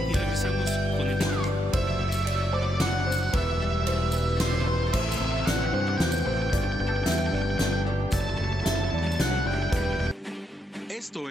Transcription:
Already playing: fingered electric bass A1, pedal steel guitar C3 A3 E4 G4 E5, clean electric guitar E3 B3 C4, felt piano C5, lead electric guitar B5
0.14 fingered electric bass G1, clean electric guitar G2, pedal steel guitar G3 B3 D4 D5, felt piano D5, lead electric guitar G5, kick, ride
0.41 clean electric guitar B3
0.66 clean electric guitar G3, felt piano E5, ride
0.93 clean electric guitar B3, felt piano D5
1.21 clean electric guitar D4, snare, ride
1.47 clean electric guitar G3, felt piano D5
1.72 fingered electric bass F#1, pedal steel guitar F#3 E4 A4, clean electric guitar F#3, felt piano C5, lead electric guitar E5, kick, ride
2.01 clean electric guitar A3
2.26 clean electric guitar F#3, felt piano D5, ride
2.53 clean electric guitar A3, felt piano C5, lead electric guitar D5
2.80 clean electric guitar D4, lead electric guitar F#5, snare, ride
3.06 clean electric guitar F#3, felt piano C5
3.33 fingered electric bass E1, clean electric guitar E2, pedal steel guitar B2 G3 G4 E5, felt piano B4, lead electric guitar E5, kick, ride
3.60 clean electric guitar G3
3.87 clean electric guitar E3, felt piano C5, ride
4.13 clean electric guitar G3, felt piano B4
4.40 lead electric guitar C5, snare, ride
4.67 clean electric guitar E3, felt piano B4
4.92 fingered electric bass A1, clean electric guitar A2, pedal steel guitar C3 A3 E4 A4 E5, felt piano C5, lead electric guitar E5, kick, crash
5.00 lead electric guitar E5
5.09 lead electric guitar E5
5.17 fingered electric bass A1, clean electric guitar C4, lead electric guitar E5
5.25 lead electric guitar E5
5.32 lead electric guitar E5
5.40 lead electric guitar E5
5.45 fingered electric bass A1, clean electric guitar E3, felt piano D5, lead electric guitar F#5, snare, closed hi-hat
5.53 lead electric guitar F#5
5.59 lead electric guitar F#5
5.66 lead electric guitar F#5
5.73 fingered electric bass G2, clean electric guitar C4, felt piano C5, lead electric guitar F#5
5.81 lead electric guitar F#5
5.88 lead electric guitar F#5
5.98 fingered electric bass E2, clean electric guitar B3, lead electric guitar G5, snare, closed hi-hat
6.04 lead electric guitar G5
6.12 lead electric guitar G5
6.20 lead electric guitar G5
6.26 fingered electric bass A1, clean electric guitar E4, felt piano C5, lead electric guitar G5
6.34 lead electric guitar G5
6.42 lead electric guitar G5
6.50 fingered electric bass G1, clean electric guitar G2, pedal steel guitar G3 B3 D4 D5, felt piano D5, lead electric guitar G5, kick, closed hi-hat
6.58 lead electric guitar G5
6.64 lead electric guitar G5
6.72 lead electric guitar G5
6.79 fingered electric bass G1, clean electric guitar B3, lead electric guitar G5
6.88 lead electric guitar G5
6.96 lead electric guitar G5
7.04 fingered electric bass E2, clean electric guitar G3, felt piano E5, lead electric guitar G5, snare, closed hi-hat
7.11 lead electric guitar G5
7.18 lead electric guitar G5
7.26 lead electric guitar G5
7.32 fingered electric bass G1, clean electric guitar B3, felt piano D5, lead electric guitar G5
7.42 lead electric guitar G5
7.50 lead electric guitar G5
7.58 fingered electric bass G1, clean electric guitar D4, lead electric guitar G5, snare, closed hi-hat
7.65 lead electric guitar G5
7.73 lead electric guitar G5
7.85 clean electric guitar G4, felt piano D5
8.11 fingered electric bass F#1, pedal steel guitar F#3 E4 A4 E5, clean electric guitar F#3, felt piano D5, lead electric guitar A5, kick, closed hi-hat
8.21 lead electric guitar A5
8.30 lead electric guitar A5
8.38 fingered electric bass F#1, clean electric guitar A3, lead electric guitar A5
8.44 lead electric guitar A5
8.53 lead electric guitar A5
8.60 lead electric guitar A5
8.65 fingered electric bass F#1, clean electric guitar F#3, felt piano E5, lead electric guitar A5, snare, closed hi-hat
8.76 lead electric guitar A5
8.84 lead electric guitar A5
8.91 fingered electric bass E2, clean electric guitar A3, felt piano D5, lead electric guitar A5
8.99 lead electric guitar A5
9.07 lead electric guitar A5
9.16 fingered electric bass C2, clean electric guitar D4, lead electric guitar A5
9.20 lead electric guitar F#5, snare, closed hi-hat
9.46 fingered electric bass F#1, clean electric guitar E4, felt piano D5, lead electric guitar G5
9.54 lead electric guitar G5
9.62 lead electric guitar G5
9.70 fingered electric bass E1, clean electric guitar E2, pedal steel guitar G3 B3 G4, felt piano B4, lead electric guitar G5, kick, closed hi-hat
9.77 lead electric guitar G5
9.85 lead electric guitar G5
9.93 lead electric guitar G5
9.99 fingered electric bass E1, clean electric guitar G3, lead electric guitar G5
10.07 lead electric guitar G5

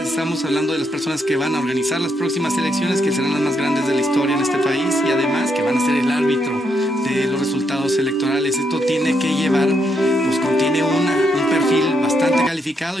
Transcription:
Already playing: cello E4
0.00 vibraphone E4
0.23 vibraphone D4
0.47 vibraphone G4
0.71 vibraphone E4
1.20 vibraphone G4
1.44 vibraphone B3
1.68 vibraphone G4
1.92 vibraphone D4
2.16 vibraphone G4
2.40 cello G3, vibraphone B3
2.88 vibraphone G4
3.12 vibraphone B3
3.36 cello E4, vibraphone G4
3.60 vibraphone B3
3.82 cello D4, vibraphone G4
4.07 vibraphone D4
4.29 cello F#4
4.53 vibraphone G4
4.76 vibraphone D4, cello E4
5.01 vibraphone G4
5.23 vibraphone B3, cello D4
5.48 vibraphone B4
5.71 cello B3, vibraphone B3
6.18 cello B3, vibraphone G4
6.42 vibraphone B3
6.65 cello A3, vibraphone G4
6.89 vibraphone B3
7.12 cello G3, vibraphone G4
7.36 vibraphone D4
7.83 vibraphone G4
8.07 vibraphone D4
8.30 vibraphone G4
8.54 vibraphone B3
8.78 vibraphone B4
9.01 cello G3, vibraphone C4
9.48 vibraphone G4
9.72 vibraphone C4
9.96 cello E4, vibraphone G4
10.20 vibraphone C4
10.44 cello D4, vibraphone G4
10.67 vibraphone D4
10.91 cello F#4
11.15 vibraphone G4
11.38 vibraphone D4, cello E4
11.62 cello C4, vibraphone G4
11.86 vibraphone C4, cello D4
12.10 vibraphone C5
12.33 vibraphone B3, cello E4
12.41 cello F#4

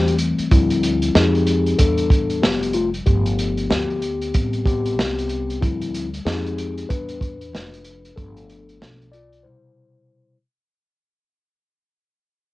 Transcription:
Already playing: upright bass E2, tine electric piano E3 G3 A3 C4 G4, alto saxophone C5
0.08 closed hi-hat
0.19 closed hi-hat
0.39 muted upright bass stroke, closed hi-hat
0.51 upright bass D2, tine electric piano F3 G3 C4 E4, kick, closed hi-hat
0.70 closed hi-hat
0.83 closed hi-hat
1.02 closed hi-hat
1.15 upright bass F2, tine electric piano G#3 C4 D#4 G4 G#4, snare
1.35 closed hi-hat
1.47 closed hi-hat
1.66 closed hi-hat
1.79 upright bass E2, tine electric piano G3 B3 D4 A4, kick, closed hi-hat
1.98 closed hi-hat
2.10 kick, closed hi-hat
2.30 closed hi-hat
2.43 upright bass F1, tine electric piano B3 G4, snare
2.63 closed hi-hat
2.73 tine electric piano A3 F4, closed hi-hat
2.94 closed hi-hat
3.06 upright bass G1, tine electric piano F3 A3 B3 G4, kick, closed hi-hat
3.26 closed hi-hat
3.39 closed hi-hat
3.58 closed hi-hat
3.70 upright bass D2, tine electric piano B3 G4, snare
3.90 closed hi-hat
4.02 closed hi-hat
4.22 closed hi-hat
4.34 upright bass A1, tine electric piano G3 B3 C4, kick, closed hi-hat
4.53 closed hi-hat
4.65 tine electric piano B3 G4, kick, closed hi-hat
4.86 closed hi-hat
4.97 upright bass C2, snare
5.18 closed hi-hat
5.29 closed hi-hat
5.50 closed hi-hat
5.61 upright bass D2, tine electric piano F3 G3 C4 E4, kick, closed hi-hat
5.81 closed hi-hat
5.94 closed hi-hat
6.14 closed hi-hat
6.25 upright bass F2, tine electric piano G#3 C4 D#4 G4 G#4, snare
6.46 closed hi-hat
6.58 closed hi-hat
6.78 closed hi-hat
6.89 upright bass E2, tine electric piano G3 B3 D4 B4, kick, closed hi-hat
7.09 closed hi-hat
7.21 kick, closed hi-hat
7.41 closed hi-hat
7.53 upright bass F1, snare
7.74 closed hi-hat
7.84 closed hi-hat
8.05 closed hi-hat
8.16 upright bass G1, tine electric piano F3 A3 B3 D4 A4, kick, closed hi-hat
8.37 closed hi-hat
8.50 closed hi-hat
8.69 closed hi-hat
8.81 upright bass B1, snare
9.02 closed hi-hat
9.12 tine electric piano F4 D5, closed hi-hat
9.33 closed hi-hat
9.43 tine electric piano B2 C3 G3 E4 C5

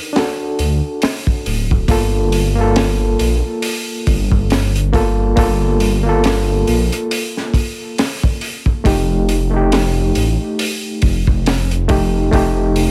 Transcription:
Already playing: reed electric piano D4 D#4 A#4
0.13 reed electric piano D4 F#4, snare, open hi-hat
0.18 reed electric piano A4
0.59 detuned saw bass D2, open hi-hat
1.02 snare, open hi-hat
1.27 kick
1.46 detuned saw bass D1, open hi-hat
1.71 kick
1.88 detuned saw bass G1, reed electric piano A#3 F4 A4, kick, open hi-hat
2.32 open hi-hat
2.55 reed electric piano A#3 F4
2.61 reed electric piano A4
2.76 snare, open hi-hat
3.19 detuned saw bass A#1, open hi-hat
3.62 open hi-hat
4.07 detuned saw bass G1, kick, open hi-hat
4.32 kick
4.50 snare, open hi-hat
4.76 closed hi-hat
4.93 reed electric piano A#3 F4 A4, kick, open hi-hat
5.36 detuned saw bass G1, reed electric piano A#3 F4 A4, kick, open hi-hat
5.80 open hi-hat
6.03 reed electric piano A#3 F4
6.09 reed electric piano A4
6.24 snare, open hi-hat
6.67 detuned saw bass A#1, open hi-hat
6.92 closed hi-hat
7.11 open hi-hat
7.37 snare
7.54 kick, open hi-hat
7.98 snare, open hi-hat
8.23 kick
8.41 open hi-hat
8.66 kick
8.84 detuned saw bass F1, reed electric piano A3 D#4 G4, kick, open hi-hat
9.29 open hi-hat
9.51 reed electric piano A3 D#4
9.57 reed electric piano G4
9.72 snare, open hi-hat
10.15 detuned saw bass A1, open hi-hat
10.59 open hi-hat
11.02 detuned saw bass F1, kick, open hi-hat
11.27 kick
11.46 snare, open hi-hat
11.71 closed hi-hat
11.88 reed electric piano A3 D#4 G4, kick, open hi-hat
12.31 detuned saw bass F1, reed electric piano A3 D#4 G4, kick, open hi-hat
12.76 open hi-hat

